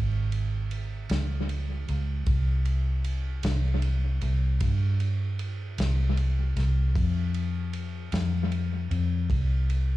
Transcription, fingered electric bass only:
0, 0, Header, 1, 2, 480
1, 0, Start_track
1, 0, Key_signature, -4, "minor"
1, 0, Tempo, 781250
1, 1397, Time_signature, 12, 3, 24, 8
1, 6123, End_track
2, 0, Start_track
2, 0, Title_t, "Fingered electric bass"
2, 0, Program_c, 0, 33
2, 0, Note_on_c, 0, 32, 82
2, 651, Note_off_c, 0, 32, 0
2, 675, Note_on_c, 0, 37, 90
2, 1132, Note_off_c, 0, 37, 0
2, 1160, Note_on_c, 0, 37, 85
2, 1380, Note_off_c, 0, 37, 0
2, 1393, Note_on_c, 0, 36, 86
2, 2091, Note_off_c, 0, 36, 0
2, 2113, Note_on_c, 0, 36, 99
2, 2570, Note_off_c, 0, 36, 0
2, 2594, Note_on_c, 0, 36, 81
2, 2816, Note_off_c, 0, 36, 0
2, 2834, Note_on_c, 0, 43, 85
2, 3531, Note_off_c, 0, 43, 0
2, 3554, Note_on_c, 0, 36, 88
2, 4010, Note_off_c, 0, 36, 0
2, 4034, Note_on_c, 0, 36, 85
2, 4255, Note_off_c, 0, 36, 0
2, 4274, Note_on_c, 0, 41, 90
2, 4970, Note_off_c, 0, 41, 0
2, 4994, Note_on_c, 0, 41, 98
2, 5449, Note_off_c, 0, 41, 0
2, 5474, Note_on_c, 0, 41, 82
2, 5695, Note_off_c, 0, 41, 0
2, 5712, Note_on_c, 0, 36, 86
2, 6123, Note_off_c, 0, 36, 0
2, 6123, End_track
0, 0, End_of_file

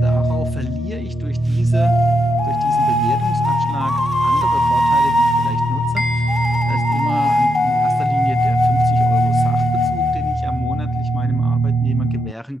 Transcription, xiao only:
0, 0, Header, 1, 2, 480
1, 0, Start_track
1, 0, Tempo, 500000
1, 11823, End_track
2, 0, Start_track
2, 0, Title_t, "Xiao"
2, 0, Program_c, 0, 77
2, 0, Note_on_c, 0, 75, 74
2, 454, Note_off_c, 0, 75, 0
2, 1664, Note_on_c, 0, 77, 69
2, 2294, Note_on_c, 0, 80, 78
2, 2309, Note_off_c, 0, 77, 0
2, 3313, Note_on_c, 0, 82, 73
2, 3327, Note_off_c, 0, 80, 0
2, 3658, Note_on_c, 0, 84, 64
2, 3672, Note_off_c, 0, 82, 0
2, 3733, Note_on_c, 0, 85, 69
2, 3747, Note_off_c, 0, 84, 0
2, 3823, Note_on_c, 0, 84, 61
2, 3838, Note_off_c, 0, 85, 0
2, 3899, Note_on_c, 0, 85, 59
2, 3914, Note_off_c, 0, 84, 0
2, 3961, Note_on_c, 0, 84, 73
2, 3975, Note_off_c, 0, 85, 0
2, 4238, Note_on_c, 0, 82, 93
2, 4252, Note_off_c, 0, 84, 0
2, 5780, Note_off_c, 0, 82, 0
2, 6028, Note_on_c, 0, 80, 58
2, 6111, Note_on_c, 0, 82, 57
2, 6125, Note_off_c, 0, 80, 0
2, 6193, Note_on_c, 0, 80, 63
2, 6208, Note_off_c, 0, 82, 0
2, 6282, Note_on_c, 0, 82, 63
2, 6296, Note_off_c, 0, 80, 0
2, 6354, Note_on_c, 0, 80, 59
2, 6369, Note_off_c, 0, 82, 0
2, 6426, Note_on_c, 0, 82, 59
2, 6440, Note_off_c, 0, 80, 0
2, 6506, Note_on_c, 0, 80, 55
2, 6521, Note_off_c, 0, 82, 0
2, 6576, Note_on_c, 0, 82, 62
2, 6591, Note_off_c, 0, 80, 0
2, 6648, Note_on_c, 0, 80, 58
2, 6662, Note_off_c, 0, 82, 0
2, 6714, Note_on_c, 0, 82, 68
2, 6729, Note_off_c, 0, 80, 0
2, 6814, Note_on_c, 0, 80, 82
2, 6828, Note_off_c, 0, 82, 0
2, 7250, Note_on_c, 0, 78, 71
2, 7264, Note_off_c, 0, 80, 0
2, 10778, Note_off_c, 0, 78, 0
2, 11823, End_track
0, 0, End_of_file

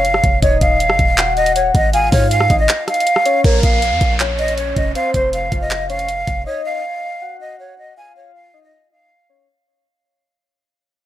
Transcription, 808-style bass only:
0, 0, Header, 1, 2, 480
1, 0, Start_track
1, 0, Key_signature, -5, "minor"
1, 0, Tempo, 377358
1, 541, Time_signature, 4, 2, 24, 8
1, 14062, End_track
2, 0, Start_track
2, 0, Title_t, "808-style bass"
2, 0, Program_c, 0, 38
2, 0, Note_on_c, 0, 29, 109
2, 262, Note_off_c, 0, 29, 0
2, 301, Note_on_c, 0, 29, 102
2, 531, Note_off_c, 0, 29, 0
2, 541, Note_on_c, 0, 27, 121
2, 771, Note_off_c, 0, 27, 0
2, 781, Note_on_c, 0, 27, 108
2, 1139, Note_on_c, 0, 29, 97
2, 1158, Note_off_c, 0, 27, 0
2, 1254, Note_off_c, 0, 29, 0
2, 1261, Note_on_c, 0, 27, 107
2, 2182, Note_off_c, 0, 27, 0
2, 2221, Note_on_c, 0, 32, 101
2, 2682, Note_off_c, 0, 32, 0
2, 2701, Note_on_c, 0, 44, 110
2, 3161, Note_off_c, 0, 44, 0
2, 3181, Note_on_c, 0, 32, 108
2, 3411, Note_off_c, 0, 32, 0
2, 4381, Note_on_c, 0, 34, 117
2, 4611, Note_off_c, 0, 34, 0
2, 4621, Note_on_c, 0, 34, 105
2, 4980, Note_on_c, 0, 41, 97
2, 4999, Note_off_c, 0, 34, 0
2, 5094, Note_off_c, 0, 41, 0
2, 5101, Note_on_c, 0, 34, 101
2, 6022, Note_off_c, 0, 34, 0
2, 6062, Note_on_c, 0, 29, 104
2, 6291, Note_off_c, 0, 29, 0
2, 6541, Note_on_c, 0, 29, 108
2, 7002, Note_off_c, 0, 29, 0
2, 7022, Note_on_c, 0, 29, 102
2, 7943, Note_off_c, 0, 29, 0
2, 7982, Note_on_c, 0, 29, 100
2, 8211, Note_off_c, 0, 29, 0
2, 14062, End_track
0, 0, End_of_file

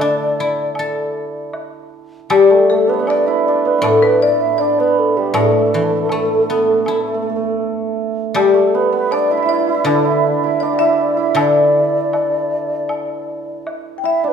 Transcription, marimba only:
0, 0, Header, 1, 2, 480
1, 0, Start_track
1, 0, Tempo, 767263
1, 1446, Time_signature, 4, 2, 24, 8
1, 2400, Tempo, 752823
1, 7200, Tempo, 765306
1, 9057, End_track
2, 0, Start_track
2, 0, Title_t, "Marimba"
2, 0, Program_c, 0, 12
2, 1445, Note_on_c, 0, 67, 70
2, 1688, Note_on_c, 0, 69, 67
2, 1691, Note_off_c, 0, 67, 0
2, 1932, Note_off_c, 0, 69, 0
2, 1941, Note_on_c, 0, 74, 71
2, 2405, Note_on_c, 0, 69, 70
2, 2423, Note_off_c, 0, 74, 0
2, 2520, Note_on_c, 0, 71, 74
2, 2526, Note_off_c, 0, 69, 0
2, 2644, Note_off_c, 0, 71, 0
2, 2647, Note_on_c, 0, 74, 75
2, 2867, Note_off_c, 0, 74, 0
2, 2875, Note_on_c, 0, 74, 69
2, 3362, Note_on_c, 0, 69, 63
2, 3376, Note_off_c, 0, 74, 0
2, 4781, Note_off_c, 0, 69, 0
2, 5283, Note_on_c, 0, 67, 66
2, 5769, Note_on_c, 0, 74, 72
2, 5778, Note_off_c, 0, 67, 0
2, 5966, Note_on_c, 0, 76, 52
2, 5968, Note_off_c, 0, 74, 0
2, 6004, Note_on_c, 0, 74, 71
2, 6007, Note_off_c, 0, 76, 0
2, 6233, Note_off_c, 0, 74, 0
2, 6241, Note_on_c, 0, 74, 74
2, 6706, Note_off_c, 0, 74, 0
2, 6714, Note_on_c, 0, 74, 69
2, 6833, Note_on_c, 0, 76, 75
2, 6840, Note_off_c, 0, 74, 0
2, 7192, Note_on_c, 0, 74, 70
2, 7207, Note_off_c, 0, 76, 0
2, 8609, Note_off_c, 0, 74, 0
2, 8841, Note_on_c, 0, 79, 47
2, 8882, Note_off_c, 0, 79, 0
2, 8887, Note_on_c, 0, 76, 64
2, 9057, Note_off_c, 0, 76, 0
2, 9057, End_track
0, 0, End_of_file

